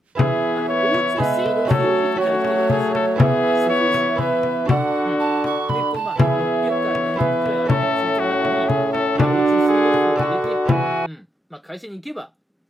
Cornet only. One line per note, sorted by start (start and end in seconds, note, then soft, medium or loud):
0.19 0.66 G#4 medium
0.68 1.21 C#5 loud
1.20 1.69 B4 medium
1.70 2.18 A4 medium
2.20 2.72 F#4 medium
2.70 2.94 G#4 medium
2.95 3.06 A4 medium
3.21 3.69 G#4 medium
3.70 4.22 C#5 loud
4.20 4.69 B4 medium
4.70 5.93 F#4 medium
6.20 6.67 G#4 medium
6.70 7.21 C#5 medium
7.19 7.68 B4 medium
7.69 8.21 A4 medium
8.19 8.70 F#4 medium
8.68 8.93 G#4 medium
8.93 9.18 A4 medium
9.19 9.68 D4 medium
9.68 10.19 G#4 loud
10.18 10.69 F#4 medium
10.69 11.06 F#4 medium